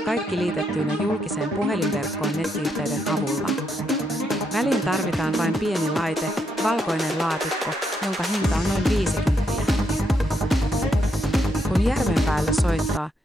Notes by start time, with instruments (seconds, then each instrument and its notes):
Already playing: synth texture D#4
0.06 digital synth lead D#4
0.17 acid bass G#3, digital synth lead G#4
0.27 digital synth lead G#3
0.37 digital synth lead G#3, acid bass D#4
0.48 acid bass G#3, digital synth lead G#3
0.58 acid bass D#4, digital synth lead G#4
0.68 digital synth lead G#3, acid bass A#3
0.79 digital synth lead G#3, acid bass A#3
0.89 acid bass G#3, digital synth lead G#4
0.99 acid bass G#3, digital synth lead G#3
1.10 acid bass G#3, digital synth lead G#3
1.20 acid bass G#3
1.30 digital synth lead G#3, acid bass D#4
1.41 acid bass G#3, digital synth lead D#4
1.51 acid bass G3, digital synth lead G#3
1.61 acid bass G#3, digital synth lead C#4
1.72 acid bass G#3, digital synth lead G#3
1.82 acid bass G#3, synth texture D#4, digital synth lead D#4, snare, closed hi-hat, riser
1.92 acid bass G#3, digital synth lead G#3, closed hi-hat
2.03 digital synth lead G#3, cross-stick, open hi-hat
2.13 digital synth lead G#3, closed hi-hat
2.24 acid bass G#3, digital synth lead D#4, snare, closed hi-hat
2.34 digital synth lead G#3, closed hi-hat
2.44 digital synth lead G#3, acid bass D#4, cross-stick, open hi-hat
2.55 acid bass G#3, digital synth lead D#4, closed hi-hat
2.65 digital synth lead G#3, acid bass D#4, snare, closed hi-hat
2.75 digital synth lead G#3, acid bass A#3, cross-stick, closed hi-hat
2.86 acid bass A#3, open hi-hat
2.96 acid bass G#3, digital synth lead G#3, open hi-hat
3.06 acid bass G#3, digital synth lead D#4, snare, closed hi-hat
3.17 acid bass G#3, digital synth lead G#3, cross-stick, closed hi-hat
3.27 digital synth lead D#4, open hi-hat
3.37 digital synth lead G#3, closed hi-hat
3.48 acid bass G#3, digital synth lead C#4, snare, closed hi-hat
3.58 digital synth lead D#3, cross-stick, closed hi-hat
3.68 digital synth lead D#3, acid bass D#4, open hi-hat
3.79 digital synth lead D#3, acid bass G#3, closed hi-hat
3.89 digital synth lead C#4, acid bass D#4, cross-stick, snare, closed hi-hat
3.99 digital synth lead D#3, acid bass A#3, closed hi-hat
4.10 digital synth lead D#3, acid bass A#3, open hi-hat
4.20 acid bass G#3, digital synth lead C#4, closed hi-hat
4.30 digital synth lead D#3, acid bass G#3, cross-stick, snare, closed hi-hat
4.41 digital synth lead D#3, acid bass G#3, closed hi-hat
4.51 open hi-hat
4.61 digital synth lead D#3, closed hi-hat
4.72 acid bass G#3, digital synth lead C#4, cross-stick, snare, closed hi-hat
4.82 digital synth lead D#3, closed hi-hat
4.92 digital synth lead C#4, acid bass D#4, open hi-hat
5.03 digital synth lead D#3, acid bass G#3, cross-stick, closed hi-hat
5.13 acid bass D#4, digital synth lead D#4, kick, snare, closed hi-hat
5.24 digital synth lead G#3, acid bass A#3, closed hi-hat
5.34 digital synth lead G#3, acid bass A#3, snare, open hi-hat
5.44 acid bass G#3, digital synth lead G#3, closed hi-hat
5.55 acid bass G#3, digital synth lead D#4, kick, snare, closed hi-hat
5.65 acid bass G#3, digital synth lead G#3, closed hi-hat
5.75 digital synth lead G#3, snare, open hi-hat
5.86 digital synth lead D#4
5.96 digital synth lead G#3, acid bass G#3, kick, snare, closed hi-hat
6.06 digital synth lead G#3, closed hi-hat
6.17 acid bass D#4, snare, open hi-hat
6.27 acid bass G#3, digital synth lead G#3, open hi-hat
6.37 digital synth lead D#4, acid bass D#4, kick, snare, closed hi-hat
6.48 digital synth lead G#3, acid bass A#3, closed hi-hat
6.58 acid bass A#3, digital synth lead D#4, snare, open hi-hat
6.68 digital synth lead G#3, acid bass G#3, closed hi-hat
6.79 acid bass G#3, digital synth lead G4, kick, snare, closed hi-hat, noise sweep
6.89 digital synth lead G#3, acid bass G#3, snare, closed hi-hat
6.99 digital synth lead G#3, snare, open hi-hat
7.10 digital synth lead G#3, snare, closed hi-hat
7.20 acid bass G#3, digital synth lead G4, kick, snare, closed hi-hat
7.30 digital synth lead G#3, snare, closed hi-hat
7.41 digital synth lead G#3, acid bass D#4, snare, open hi-hat
7.51 acid bass G#3, digital synth lead G4, snare, closed hi-hat
7.61 digital synth lead G#3, acid bass D#4, kick, snare, closed hi-hat
7.72 digital synth lead G#3, acid bass A#3, snare, closed hi-hat
7.82 acid bass A#3, snare, open hi-hat
7.92 digital synth lead G#3, acid bass G#3, snare, closed hi-hat
8.03 acid bass G#3, digital synth lead G4, kick, snare, closed hi-hat
8.13 digital synth lead G#3, acid bass G#3, snare, closed hi-hat
8.23 digital synth lead E4, snare, open hi-hat
8.34 digital synth lead G#3, snare
8.44 acid bass G#3, digital synth lead D#4, synth texture D#4, kick, closed hi-hat, crash, ride
8.54 analog synth bass G#1, digital synth lead G#3, acid bass G#3, closed hi-hat
8.65 analog synth bass G#1, digital synth lead G#3, cross-stick, open hi-hat
8.75 analog synth bass G#1, digital synth lead G#3, closed hi-hat
8.86 acid bass G#3, digital synth lead D#4, kick, snare, closed hi-hat, ride
8.96 analog synth bass G#1, digital synth lead G#3, closed hi-hat
9.06 analog synth bass G#1, digital synth lead G#3, acid bass D#4, cross-stick, open hi-hat
9.17 analog synth bass G#1, acid bass G#3, digital synth lead D#4, closed hi-hat
9.27 digital synth lead G#3, acid bass D#4, kick, closed hi-hat, ride
9.37 analog synth bass G#1, digital synth lead G#3, acid bass A#3, cross-stick, closed hi-hat
9.48 analog synth bass G#1, acid bass A#3, open hi-hat
9.58 analog synth bass G#1, acid bass G#3, digital synth lead G#3, open hi-hat
9.68 acid bass G#3, digital synth lead D#4, kick, snare, closed hi-hat, ride
9.79 analog synth bass G#2, acid bass G#3, digital synth lead G#3, cross-stick, closed hi-hat
9.89 analog synth bass G#1, digital synth lead D#4, open hi-hat
9.99 analog synth bass G#1, digital synth lead G#3, closed hi-hat
10.10 acid bass G#3, digital synth lead C#4, kick, closed hi-hat, ride
10.20 analog synth bass G#1, digital synth lead D#3, cross-stick, closed hi-hat
10.30 analog synth bass G#1, digital synth lead D#3, acid bass D#4, open hi-hat
10.41 analog synth bass G#1, digital synth lead D#3, acid bass G#3, closed hi-hat
10.51 digital synth lead C#4, acid bass D#4, kick, cross-stick, snare, closed hi-hat, ride
10.61 analog synth bass G#1, digital synth lead D#3, acid bass A#3, closed hi-hat
10.72 analog synth bass G#1, digital synth lead D#3, acid bass A#3, open hi-hat
10.82 analog synth bass G#1, acid bass G#3, digital synth lead C#4, closed hi-hat
10.92 acid bass G#3, kick, cross-stick, closed hi-hat, ride
11.03 analog synth bass G#1, digital synth lead D#3, acid bass G#3, open hi-hat
11.13 analog synth bass G#1, open hi-hat
11.24 analog synth bass G#1, digital synth lead D#3, snare, closed hi-hat
11.34 acid bass G#3, digital synth lead C#4, kick, cross-stick, snare, closed hi-hat, ride
11.44 analog synth bass G#2, digital synth lead D#3, closed hi-hat
11.55 analog synth bass G#1, digital synth lead C#4, acid bass D#4, open hi-hat
11.65 analog synth bass G#1, digital synth lead D#3, acid bass G#3, cross-stick, closed hi-hat
11.75 acid bass D#4, digital synth lead D#4, kick, closed hi-hat, ride
11.86 analog synth bass G#1, digital synth lead G#3, acid bass A#3, closed hi-hat
11.96 analog synth bass G#1, digital synth lead G#3, acid bass A#3, open hi-hat
12.06 analog synth bass G#1, acid bass G#3, digital synth lead G#3, cross-stick, closed hi-hat
12.17 acid bass G#3, digital synth lead D#4, kick, snare, closed hi-hat, ride
12.27 analog synth bass G#1, acid bass G#3, digital synth lead G#3, closed hi-hat
12.37 analog synth bass G#1, digital synth lead G#3, open hi-hat
12.48 analog synth bass G#1, digital synth lead D#4, cross-stick, closed hi-hat
12.58 acid bass G#3, digital synth lead G#3, kick, closed hi-hat, ride
12.68 analog synth bass G#1, digital synth lead G#3, closed hi-hat
12.79 analog synth bass G#1, acid bass D#4, cross-stick, open hi-hat
12.89 analog synth bass G#1, acid bass G#3, digital synth lead G#3, open hi-hat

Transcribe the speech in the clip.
kaikki liitettyinä julkiseen puhelinverkkoon nettiyhteyden avulla. Väliin tarvitaan vain pieni laite, valkoinen laatikko, jonka hinta on noin 50. Kun järven päälle soittaa,